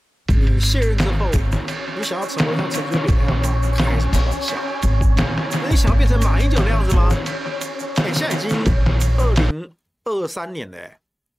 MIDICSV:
0, 0, Header, 1, 4, 480
1, 0, Start_track
1, 0, Tempo, 697674
1, 202, Time_signature, 4, 2, 24, 8
1, 6545, End_track
2, 0, Start_track
2, 0, Title_t, "Synth texture"
2, 0, Program_c, 0, 99
2, 195, Note_on_c, 0, 73, 76
2, 197, Note_on_c, 0, 61, 78
2, 6545, Note_off_c, 0, 61, 0
2, 6545, Note_off_c, 0, 73, 0
2, 6545, End_track
3, 0, Start_track
3, 0, Title_t, "Upright bass"
3, 0, Program_c, 1, 32
3, 198, Note_on_c, 1, 32, 81
3, 899, Note_off_c, 1, 32, 0
3, 918, Note_on_c, 1, 32, 68
3, 1032, Note_off_c, 1, 32, 0
3, 2121, Note_on_c, 1, 34, 81
3, 2820, Note_off_c, 1, 34, 0
3, 2836, Note_on_c, 1, 34, 69
3, 2951, Note_off_c, 1, 34, 0
3, 3324, Note_on_c, 1, 32, 71
3, 3536, Note_off_c, 1, 32, 0
3, 3557, Note_on_c, 1, 34, 69
3, 3671, Note_off_c, 1, 34, 0
3, 4040, Note_on_c, 1, 32, 87
3, 4739, Note_off_c, 1, 32, 0
3, 4759, Note_on_c, 1, 32, 76
3, 4872, Note_off_c, 1, 32, 0
3, 5960, Note_on_c, 1, 34, 90
3, 6545, Note_off_c, 1, 34, 0
3, 6545, End_track
4, 0, Start_track
4, 0, Title_t, "Drums"
4, 196, Note_on_c, 9, 51, 69
4, 198, Note_on_c, 9, 36, 85
4, 204, Note_on_c, 9, 82, 31
4, 265, Note_off_c, 9, 51, 0
4, 266, Note_off_c, 9, 36, 0
4, 273, Note_off_c, 9, 82, 0
4, 323, Note_on_c, 9, 51, 40
4, 392, Note_off_c, 9, 51, 0
4, 434, Note_on_c, 9, 51, 56
4, 440, Note_on_c, 9, 82, 74
4, 503, Note_off_c, 9, 51, 0
4, 509, Note_off_c, 9, 82, 0
4, 563, Note_on_c, 9, 51, 39
4, 565, Note_on_c, 9, 82, 38
4, 632, Note_off_c, 9, 51, 0
4, 634, Note_off_c, 9, 82, 0
4, 677, Note_on_c, 9, 51, 75
4, 678, Note_on_c, 9, 82, 35
4, 687, Note_on_c, 9, 38, 96
4, 746, Note_off_c, 9, 51, 0
4, 747, Note_off_c, 9, 82, 0
4, 756, Note_off_c, 9, 38, 0
4, 914, Note_on_c, 9, 82, 75
4, 915, Note_on_c, 9, 51, 55
4, 918, Note_on_c, 9, 36, 73
4, 983, Note_off_c, 9, 82, 0
4, 984, Note_off_c, 9, 51, 0
4, 986, Note_off_c, 9, 36, 0
4, 1043, Note_on_c, 9, 82, 43
4, 1050, Note_on_c, 9, 38, 45
4, 1112, Note_off_c, 9, 82, 0
4, 1119, Note_off_c, 9, 38, 0
4, 1156, Note_on_c, 9, 82, 29
4, 1157, Note_on_c, 9, 51, 81
4, 1224, Note_off_c, 9, 82, 0
4, 1225, Note_off_c, 9, 51, 0
4, 1396, Note_on_c, 9, 51, 57
4, 1396, Note_on_c, 9, 82, 66
4, 1465, Note_off_c, 9, 51, 0
4, 1465, Note_off_c, 9, 82, 0
4, 1526, Note_on_c, 9, 82, 46
4, 1595, Note_off_c, 9, 82, 0
4, 1636, Note_on_c, 9, 82, 37
4, 1640, Note_on_c, 9, 51, 70
4, 1650, Note_on_c, 9, 38, 103
4, 1705, Note_off_c, 9, 82, 0
4, 1709, Note_off_c, 9, 51, 0
4, 1719, Note_off_c, 9, 38, 0
4, 1781, Note_on_c, 9, 38, 44
4, 1849, Note_off_c, 9, 38, 0
4, 1884, Note_on_c, 9, 51, 57
4, 1884, Note_on_c, 9, 82, 77
4, 1953, Note_off_c, 9, 51, 0
4, 1953, Note_off_c, 9, 82, 0
4, 2005, Note_on_c, 9, 82, 43
4, 2021, Note_on_c, 9, 38, 40
4, 2074, Note_off_c, 9, 82, 0
4, 2090, Note_off_c, 9, 38, 0
4, 2117, Note_on_c, 9, 82, 31
4, 2121, Note_on_c, 9, 36, 92
4, 2122, Note_on_c, 9, 51, 70
4, 2185, Note_off_c, 9, 82, 0
4, 2190, Note_off_c, 9, 36, 0
4, 2190, Note_off_c, 9, 51, 0
4, 2260, Note_on_c, 9, 38, 47
4, 2328, Note_off_c, 9, 38, 0
4, 2364, Note_on_c, 9, 51, 54
4, 2365, Note_on_c, 9, 82, 85
4, 2433, Note_off_c, 9, 51, 0
4, 2434, Note_off_c, 9, 82, 0
4, 2495, Note_on_c, 9, 82, 44
4, 2564, Note_off_c, 9, 82, 0
4, 2601, Note_on_c, 9, 51, 77
4, 2606, Note_on_c, 9, 82, 32
4, 2611, Note_on_c, 9, 38, 101
4, 2670, Note_off_c, 9, 51, 0
4, 2675, Note_off_c, 9, 82, 0
4, 2680, Note_off_c, 9, 38, 0
4, 2841, Note_on_c, 9, 46, 69
4, 2846, Note_on_c, 9, 82, 89
4, 2909, Note_off_c, 9, 46, 0
4, 2915, Note_off_c, 9, 82, 0
4, 2968, Note_on_c, 9, 82, 47
4, 3037, Note_off_c, 9, 82, 0
4, 3079, Note_on_c, 9, 82, 36
4, 3082, Note_on_c, 9, 51, 79
4, 3148, Note_off_c, 9, 82, 0
4, 3151, Note_off_c, 9, 51, 0
4, 3320, Note_on_c, 9, 51, 61
4, 3320, Note_on_c, 9, 82, 84
4, 3389, Note_off_c, 9, 51, 0
4, 3389, Note_off_c, 9, 82, 0
4, 3447, Note_on_c, 9, 36, 84
4, 3454, Note_on_c, 9, 82, 45
4, 3516, Note_off_c, 9, 36, 0
4, 3523, Note_off_c, 9, 82, 0
4, 3558, Note_on_c, 9, 51, 79
4, 3559, Note_on_c, 9, 82, 34
4, 3568, Note_on_c, 9, 38, 102
4, 3627, Note_off_c, 9, 51, 0
4, 3628, Note_off_c, 9, 82, 0
4, 3636, Note_off_c, 9, 38, 0
4, 3699, Note_on_c, 9, 38, 53
4, 3768, Note_off_c, 9, 38, 0
4, 3792, Note_on_c, 9, 82, 80
4, 3802, Note_on_c, 9, 51, 60
4, 3812, Note_on_c, 9, 38, 37
4, 3860, Note_off_c, 9, 82, 0
4, 3871, Note_off_c, 9, 51, 0
4, 3880, Note_off_c, 9, 38, 0
4, 3927, Note_on_c, 9, 36, 86
4, 3928, Note_on_c, 9, 82, 50
4, 3996, Note_off_c, 9, 36, 0
4, 3997, Note_off_c, 9, 82, 0
4, 4037, Note_on_c, 9, 82, 33
4, 4041, Note_on_c, 9, 36, 90
4, 4041, Note_on_c, 9, 51, 70
4, 4106, Note_off_c, 9, 82, 0
4, 4110, Note_off_c, 9, 36, 0
4, 4110, Note_off_c, 9, 51, 0
4, 4168, Note_on_c, 9, 51, 39
4, 4237, Note_off_c, 9, 51, 0
4, 4276, Note_on_c, 9, 82, 84
4, 4277, Note_on_c, 9, 51, 60
4, 4345, Note_off_c, 9, 82, 0
4, 4346, Note_off_c, 9, 51, 0
4, 4401, Note_on_c, 9, 82, 50
4, 4407, Note_on_c, 9, 51, 40
4, 4470, Note_off_c, 9, 82, 0
4, 4475, Note_off_c, 9, 51, 0
4, 4514, Note_on_c, 9, 82, 35
4, 4517, Note_on_c, 9, 51, 75
4, 4526, Note_on_c, 9, 38, 97
4, 4583, Note_off_c, 9, 82, 0
4, 4585, Note_off_c, 9, 51, 0
4, 4595, Note_off_c, 9, 38, 0
4, 4746, Note_on_c, 9, 82, 77
4, 4757, Note_on_c, 9, 51, 59
4, 4758, Note_on_c, 9, 36, 79
4, 4815, Note_off_c, 9, 82, 0
4, 4826, Note_off_c, 9, 51, 0
4, 4827, Note_off_c, 9, 36, 0
4, 4885, Note_on_c, 9, 82, 49
4, 4891, Note_on_c, 9, 38, 50
4, 4954, Note_off_c, 9, 82, 0
4, 4960, Note_off_c, 9, 38, 0
4, 4995, Note_on_c, 9, 82, 39
4, 4996, Note_on_c, 9, 51, 81
4, 5064, Note_off_c, 9, 82, 0
4, 5065, Note_off_c, 9, 51, 0
4, 5238, Note_on_c, 9, 51, 62
4, 5239, Note_on_c, 9, 82, 86
4, 5307, Note_off_c, 9, 51, 0
4, 5307, Note_off_c, 9, 82, 0
4, 5362, Note_on_c, 9, 82, 42
4, 5431, Note_off_c, 9, 82, 0
4, 5474, Note_on_c, 9, 82, 39
4, 5478, Note_on_c, 9, 51, 79
4, 5487, Note_on_c, 9, 38, 103
4, 5543, Note_off_c, 9, 82, 0
4, 5546, Note_off_c, 9, 51, 0
4, 5556, Note_off_c, 9, 38, 0
4, 5616, Note_on_c, 9, 38, 45
4, 5685, Note_off_c, 9, 38, 0
4, 5713, Note_on_c, 9, 82, 84
4, 5718, Note_on_c, 9, 51, 63
4, 5782, Note_off_c, 9, 82, 0
4, 5787, Note_off_c, 9, 51, 0
4, 5842, Note_on_c, 9, 82, 47
4, 5854, Note_on_c, 9, 38, 41
4, 5911, Note_off_c, 9, 82, 0
4, 5923, Note_off_c, 9, 38, 0
4, 5956, Note_on_c, 9, 51, 78
4, 5957, Note_on_c, 9, 82, 36
4, 5958, Note_on_c, 9, 36, 94
4, 6025, Note_off_c, 9, 51, 0
4, 6026, Note_off_c, 9, 82, 0
4, 6027, Note_off_c, 9, 36, 0
4, 6098, Note_on_c, 9, 38, 52
4, 6167, Note_off_c, 9, 38, 0
4, 6196, Note_on_c, 9, 82, 85
4, 6202, Note_on_c, 9, 51, 57
4, 6265, Note_off_c, 9, 82, 0
4, 6270, Note_off_c, 9, 51, 0
4, 6323, Note_on_c, 9, 82, 53
4, 6391, Note_off_c, 9, 82, 0
4, 6436, Note_on_c, 9, 82, 35
4, 6440, Note_on_c, 9, 51, 85
4, 6449, Note_on_c, 9, 38, 106
4, 6505, Note_off_c, 9, 82, 0
4, 6509, Note_off_c, 9, 51, 0
4, 6518, Note_off_c, 9, 38, 0
4, 6545, End_track
0, 0, End_of_file